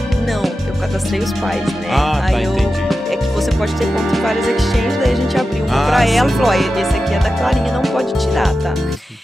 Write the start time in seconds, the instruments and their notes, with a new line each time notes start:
Already playing: tine electric piano F#3 A3 B3 B4 C#5 D5, string section D4 B4 G5
0.12 fingered electric bass G1, kick, closed hi-hat
0.28 closed hi-hat
0.44 snare
0.58 fingered electric bass F#1, closed hi-hat
0.74 fingered electric bass F#1, open hi-hat
0.90 snare, closed hi-hat
1.04 fingered electric bass F1, tine electric piano G3 G#3 D#4, string section F4 D#5 G#5, closed hi-hat
1.21 snare, closed hi-hat
1.35 closed hi-hat
1.52 closed hi-hat
1.68 snare
1.82 closed hi-hat
1.97 muted fingered electric bass stroke, kick, closed hi-hat
2.13 fingered electric bass C2, closed hi-hat
2.27 fingered electric bass A#1, tine electric piano G#3 C4 D4, string section F4 D5 A#5, kick, closed hi-hat
2.44 closed hi-hat
2.59 fingered electric bass F1, tine electric piano D5, kick, closed hi-hat
2.75 tine electric piano D5, closed hi-hat
2.90 tine electric piano C5, snare
3.06 tine electric piano A#4, closed hi-hat
3.21 fingered electric bass C2, open hi-hat
3.36 tine electric piano D#4, snare, closed hi-hat
3.51 fingered electric bass D#2, horn section A#2 G3 D4, string section G4 F5 A#5, kick, closed hi-hat, muted triangle
3.66 snare, closed hi-hat, muted triangle
3.81 tine electric piano G3 D4 F4 G4, closed hi-hat, triangle
3.98 closed hi-hat, muted triangle
4.13 snare, muted triangle
4.27 closed hi-hat, muted triangle
4.43 tine electric piano A#4, muted fingered electric bass stroke, closed hi-hat, triangle
4.59 fingered electric bass G2, kick, closed hi-hat, muted triangle
4.74 kick, closed hi-hat, muted triangle
4.90 tine electric piano D5, closed hi-hat, muted triangle
5.05 fingered electric bass D#2, tine electric piano G3 D4 F4, kick, closed hi-hat, triangle
5.20 closed hi-hat, muted triangle
5.36 snare, muted triangle
5.52 fingered electric bass D2, closed hi-hat, muted triangle
5.67 fingered electric bass G1, open hi-hat, triangle
5.82 snare, closed hi-hat, muted triangle
5.97 fingered electric bass A1, horn section C#3 A3 E4, tine electric piano G3 C#4 E4, string section E4 C#5 A5, closed hi-hat, muted triangle
6.12 snare, closed hi-hat, muted triangle
6.28 closed hi-hat, triangle
6.44 closed hi-hat, muted triangle
6.60 tine electric piano C#5, snare, muted triangle
6.74 tine electric piano F5, closed hi-hat, muted triangle
6.90 tine electric piano E5, muted fingered electric bass stroke, kick, closed hi-hat, triangle
7.06 fingered electric bass E2, closed hi-hat, muted triangle
7.21 tine electric piano G5, kick, closed hi-hat, muted triangle
7.37 tine electric piano E5, closed hi-hat, muted triangle
7.52 fingered electric bass D2, tine electric piano C#5, kick, closed hi-hat, triangle
7.67 closed hi-hat, muted triangle
7.84 tine electric piano A4, snare, muted triangle
7.99 tine electric piano G4, closed hi-hat, muted triangle
8.15 fingered electric bass C#2, tine electric piano A4, open hi-hat, triangle
8.29 snare, closed hi-hat, muted triangle
8.45 fingered electric bass D2, horn section C3 A3 F4, kick, closed hi-hat, muted triangle
8.60 closed hi-hat, muted triangle
8.76 tine electric piano F3 C4 E4, closed hi-hat, triangle
8.92 closed hi-hat, muted triangle